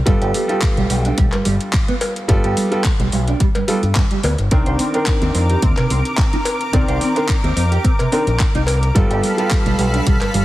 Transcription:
0.06 G1 G3 B3 F4 A4, kick, closed hi-hat
0.21 G1 G4, closed hi-hat
0.34 G3, open hi-hat
0.48 G3 B3 F4 G4 A4, closed hi-hat
0.61 kick, clap, closed hi-hat
0.77 B1 G3, closed hi-hat
0.90 B1 G3, open hi-hat
1.05 D4, closed hi-hat
1.18 B1 G3, kick, closed hi-hat
1.32 G2, clap, closed hi-hat, cowbell
1.45 G1 G3, open hi-hat
1.61 closed hi-hat
1.73 kick, clap, closed hi-hat
1.88 B3, closed hi-hat
2.01 open hi-hat, cowbell
2.16 closed hi-hat
2.28 G1 G3 B3 F4 A4, kick, closed hi-hat
2.44 G1 G4, closed hi-hat
2.57 G3, open hi-hat
2.71 G3 B3 F4 G4 A4, closed hi-hat
2.84 kick, clap, closed hi-hat
2.99 B1 G3, closed hi-hat
3.12 B1 G3, open hi-hat
3.28 D4, closed hi-hat
3.40 G3, kick, closed hi-hat
3.55 G2, closed hi-hat, cowbell
3.68 G3 B3 F4 A4, open hi-hat
3.83 G2, closed hi-hat
3.95 G2, kick, clap, closed hi-hat
4.11 G3, closed hi-hat
4.23 D2 B3, open hi-hat, cowbell
4.38 G1, closed hi-hat
4.51 C2 D#3 C4 D4 A#4 D6, kick, closed hi-hat
4.66 C2 C5, closed hi-hat
4.79 C4, open hi-hat
4.93 D#3 C4 D4 A#4 C5, closed hi-hat
5.06 kick, clap, closed hi-hat
5.22 D#2 C4, closed hi-hat
5.34 F2 C4, open hi-hat
5.50 G4, closed hi-hat
5.62 D#2 C4, kick, closed hi-hat
5.77 C3, clap, closed hi-hat, cowbell
5.90 C2 C4, open hi-hat
6.05 closed hi-hat
6.17 kick, clap, closed hi-hat
6.33 D#4, closed hi-hat
6.45 open hi-hat, cowbell
6.61 closed hi-hat
6.73 C2 D#3 C4 A#4 D5, kick, closed hi-hat
6.88 C2 C5, closed hi-hat
7.01 C4, open hi-hat
7.15 D#3 C4 D4 A#4 C5, closed hi-hat
7.28 kick, clap, closed hi-hat
7.44 D#2 C4, closed hi-hat
7.56 F2 C4, open hi-hat
7.72 G4, closed hi-hat
7.84 C4, kick, closed hi-hat
7.99 C3, closed hi-hat, cowbell
8.12 D#3 C4 D4 A#4, open hi-hat
8.27 A#1, closed hi-hat
8.40 kick, clap, closed hi-hat
8.55 C2 D#4, closed hi-hat
8.67 open hi-hat, cowbell
8.83 closed hi-hat
8.95 G1 G3 B3 F4 A4 F5 B5, kick, closed hi-hat
9.10 G1 G4, closed hi-hat
9.23 G3, open hi-hat
9.37 G3 B3 F4 G4 A4, closed hi-hat
9.51 kick, clap, closed hi-hat
9.66 B1 G3, closed hi-hat
9.79 B1 G3, open hi-hat
9.94 D4, closed hi-hat
10.06 B1 G3, kick, closed hi-hat
10.21 G2, clap, closed hi-hat, cowbell
10.34 G1 G3, open hi-hat

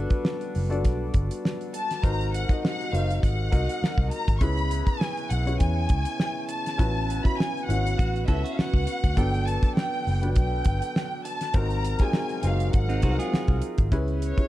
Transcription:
Already playing: G3 B3 D4 F#4 A4 B4
0.10 kick, closed hi-hat
0.25 snare
0.41 closed hi-hat
0.55 F#1, open hi-hat
0.70 D4 F#4 A4 D5, closed hi-hat
0.85 B1, kick, snare, closed hi-hat
1.14 G1, kick, closed hi-hat
1.31 closed hi-hat
1.45 snare
1.61 closed hi-hat
1.74 A5, closed hi-hat
1.91 snare, closed hi-hat
2.02 G#1 C3 G#3 D#4 F#4 A#4 C5 A#5, kick, closed hi-hat
2.21 closed hi-hat
2.34 F#5, closed hi-hat
2.49 D#4 F#4 A#4 D#5, kick, closed hi-hat
2.64 F#5, snare
2.81 closed hi-hat
2.92 F#1 D#4 F#4 A#4 C5 F5, closed hi-hat
3.11 closed hi-hat
3.23 G#1 F#5, kick, snare, closed hi-hat
3.51 C2 D#4 F#4 A#4 D#5, kick, closed hi-hat
3.69 closed hi-hat
3.82 muted fingered electric bass stroke, snare
3.98 C2, kick
4.11 A#5, closed hi-hat
4.28 G#1, kick, closed hi-hat
4.38 C#2 C#4 E4 C#6, kick, closed hi-hat
4.42 C#3 B3 E4 G#4 B4 B5
4.57 closed hi-hat
4.71 closed hi-hat
4.87 G#5, kick, closed hi-hat
5.01 snare
5.17 closed hi-hat
5.30 B1 F#5, closed hi-hat
5.46 C#4 E4 G#4 C#5, closed hi-hat
5.60 E2 G#5, kick, snare, closed hi-hat
5.89 C#2, kick, closed hi-hat
6.05 closed hi-hat
6.20 snare
6.49 A5, closed hi-hat
6.66 snare, closed hi-hat
6.78 A1 C#4 E4 F#4 B4, kick, closed hi-hat
7.10 closed hi-hat
7.24 C#4 E4 F#4 B4 B5, kick, closed hi-hat
7.37 G#5, snare
7.57 closed hi-hat
7.66 G#1 C#4 E4 F#4 B4 F#5
7.70 closed hi-hat
7.87 closed hi-hat
7.98 A1 F#4, kick, closed hi-hat
8.16 closed hi-hat
8.27 C#2 C#4 E4 F#4 A4 B4 E5, kick, closed hi-hat
8.44 F#4, closed hi-hat
8.53 F5
8.58 F#5, muted fingered electric bass stroke, snare
8.74 C#2, kick
8.87 closed hi-hat
9.04 D2, kick, snare, closed hi-hat
9.16 G1 D3 F#3 B3 D4 A4 B4 G5, kick, closed hi-hat
9.34 closed hi-hat
9.46 A5, closed hi-hat
9.63 kick, closed hi-hat
9.76 G5, snare
10.07 F#1, open hi-hat
10.22 F#3 B3 D4 B4, closed hi-hat
10.35 B1 G5, kick, closed hi-hat
10.65 G1, kick, closed hi-hat
10.82 closed hi-hat
10.96 snare
11.25 A5, closed hi-hat
11.41 snare, closed hi-hat
11.54 G#1 C3 F#3 G#3 C4 D#4 F#4 A#4 A#5, kick, closed hi-hat
11.70 closed hi-hat
11.85 closed hi-hat
11.99 C4 D#4 F#4 G#4 G#5, kick, closed hi-hat
12.13 snare
12.29 closed hi-hat
12.43 F#1 C4 D#4 F#4 A#4 F5, closed hi-hat
12.60 closed hi-hat
12.73 G#1 F#5, kick, closed hi-hat
12.89 C4 D#4, closed hi-hat
13.02 C2 F#3 C4 D#4 F#4 G#4, kick, closed hi-hat
13.11 A#4
13.19 F4 G#4, closed hi-hat
13.33 muted fingered electric bass stroke, snare
13.47 C2, kick, closed hi-hat
13.62 closed hi-hat
13.78 G#1, kick, closed hi-hat
13.92 C#2 C#3 B3 C#4 E4 G#4 B4, kick, closed hi-hat
14.08 closed hi-hat
14.22 C#5, closed hi-hat
14.38 C#4 E4 G#4 B4, kick, closed hi-hat

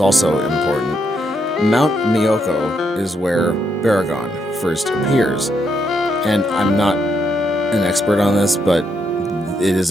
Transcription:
Already playing: D#3 B3
0.03 C#3 G#3 C4 D#4 F4
0.12 C4
0.33 D#4
0.49 F4
0.72 F#4
0.93 G4
1.17 C4
1.34 D#4
1.57 G#4
1.69 C4 F4 G4
1.78 G4
1.96 F4
2.18 D#4
2.39 C#4
2.60 C4
2.78 F3
3.34 G#2 D#3 F#3 A#3 B3 F#4 G#4
4.85 F#4
4.94 C#2 C#3 D#3 C#4 F4
5.00 F3 B3
5.05 D#4 F4
5.25 G#3
5.44 B3
5.67 D#4
5.88 F4
6.09 D#4
6.28 C#4
6.50 C4
6.62 D#2 D#3 F3 G3 D4 D5
6.70 D4
8.23 D#3 F3 C4
8.65 G4
9.07 F4
9.47 D#4

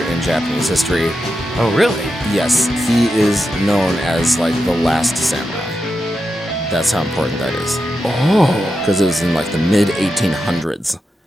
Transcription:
Already playing: F#2 C#3 F#3 C#4
0.08 E1 F#2 C#3 F#3, kick
0.24 A1 A2 E3 A3, kick, crash
0.30 B3
0.41 A2 E3 A3
0.57 E2 A2 E3 A3 E4, snare, open hi-hat
0.74 E2 A2 E3 A3, kick
0.90 E2 A2 E3 A3 G#4, kick, open hi-hat
1.06 E1 A2 E3 A3 F#4
1.22 A1 A2 E3 A3, snare, open hi-hat
1.39 F#1 A2 E3 A3, kick
1.54 A1 A2 E3 A3 E4, kick, open hi-hat
1.72 A2 E3 A3 E4
1.88 E2 A2 E3 A3, snare, open hi-hat
2.04 E2 A2 E3 A3 D4, kick
2.20 E2 A2 E3 A3 C#4, kick, open hi-hat
2.37 E1 A2 E3 A3 B3
2.53 A1 A2 E3 A3 B3, snare, open hi-hat
2.70 D2 D3 A3 D4, kick
2.86 D2 D3 A3 D4, crash
3.03 D3 A3 D4
3.19 A2 D3 A3 D4, snare, open hi-hat
3.35 A2 D3 A3 D4, kick
3.52 A2 D3 A3 D4 F#4, kick, open hi-hat
3.69 A1 D3 A3 D4 E4
3.78 D4
3.85 D2 D3 A3 C#4 D4, snare, open hi-hat
4.02 B1 D3 A3 D4, kick
4.19 E1 E2 B2 E3 B3, kick, open hi-hat
4.35 E2 B2 E3
4.51 B1 E2 B2 E3, snare, open hi-hat
4.67 B1 E2 B2 E3, kick
4.83 B1 E2 B2 E3, kick, snare
4.99 B1 E2 B2 E3
5.17 E1 E2 B2 E3, snare
5.33 D2 E2 B2 E3, snare
5.50 A1 A2 E3 A3 B4
5.67 A1 A2 E3
5.82 A1 A2 E3 A3 A4
5.98 A1 A2 E3 A3
6.14 A1 A2 E3 A3 C#5
6.33 A2 E3
6.48 D#2 A2 E3 A3 E5
6.65 E1 E2 B2 E3
6.80 E1 E2 B2 E3 B4
6.97 E1 E2 B2 E3
7.13 E1 E2 B2 E3 B4
7.31 E1 E2 B2 E3
7.45 E1 E2 G#4
7.50 B2 E3
7.65 E2 B2
7.79 E1 E2 B2 E3
7.96 F#1 E2 B2 E3
8.11 G1 G2 B4
8.15 G2 D3 G3
8.30 G1 G2 D3
8.46 G1 G2 D3 G3
8.63 G1 G2 D3 G3
8.77 G1 G2 D3 G3 E5
8.96 G2 D3
9.08 G2 G3 D5
9.13 G1 D3
9.28 G1 G2 D3 G3
9.40 B4
9.45 G1 G2 D3 G3
9.56 B4
9.61 G1 G2 D3 G3
9.77 G1 G2 D3 G3
9.91 G1 G2 G3 C#5
9.95 D3
10.04 D5
10.10 G1 G2 D3 G3
10.27 G2 D3
10.43 G1 G2 D3 G3
10.59 G1 G2 D3 G3

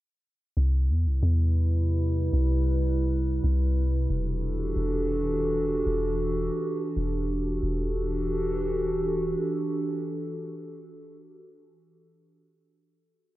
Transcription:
0.57 C2 C3 G3 E4 B4
0.90 E2
1.06 C2
1.23 E2
2.33 C2
3.44 C2
4.10 E1 E3 D4 F#4 G4 A4
4.76 E1
5.86 E1
6.97 E1
7.63 E1 E3 D4 F#4 G4 A4

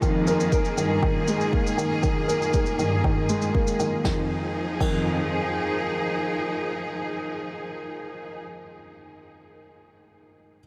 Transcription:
Already playing: D#3
0.02 F2 D#3 A#3 G#4, kick, shaker
0.27 A#4, shaker
0.40 shaker
0.52 A#4, kick, shaker
0.65 shaker
0.77 G2 D#3, shaker
1.03 D#3, kick
1.28 G#3, shaker
1.41 shaker
1.53 A#3, kick
1.67 shaker
1.78 D#3, shaker
2.03 D#3, kick, shaker
2.28 A#4, shaker
2.42 shaker
2.53 A#4, kick, shaker
2.66 shaker
2.79 G2 D#3, shaker
3.04 D#3, kick
3.29 G#3, shaker
3.42 shaker
3.54 A#3, kick
3.67 shaker
3.80 D#3, shaker
4.05 F2 D#3 F3 D#4 G#4, kick, snare
4.80 F2 D#3, kick, crash

